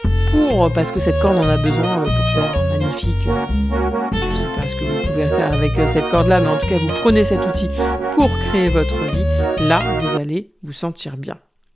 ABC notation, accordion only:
X:1
M:9/8
L:1/8
Q:3/8=88
K:none
V:1 name="Accordion"
z [A,CFA] z [A,CFA] z [_B,_E_G_B] z [B,EGB] [B,EGB] | z [_B,_DF_B] z [B,DFB] z [B,D_GB] z [B,DGB] [B,DGB] | z [A,CFA] z [A,CFA] z [_B,_E_G_B] z [B,EGB] [B,EGB] | z [_B,_DF_B] z [B,DFB] z [B,D_GB] z [B,DGB] [B,DGB] |
z [A,CFA] z [A,CFA] z [_B,_E_G_B] z [B,EGB] [B,EGB] |]